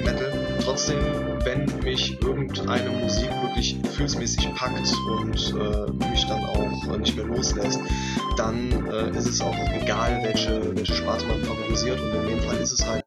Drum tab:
CC |----------------|----------------|----------------|----------------|
HH |xxxxxxxxx-xxxxxx|x-x-xxxxxxxxxxox|xxxxxxxxx-xxxxxx|x-x-xxxxxxxxxxox|
SD |----o--o----o---|--o-o--o---oo---|--o-o-------o-o-|--o-o-------o---|
BD |o------o--o--o--|o------o--o--o--|o------o--o--o--|o------o--o--o--|

CC |----------------|x---------------|
HH |xxxxxxxxx-xxxx--|--x-x-x-x-x-x-o-|
SD |----o-------o-oo|----ooo--o--o---|
BD |o------o--o--o--|o--o--o----o--o-|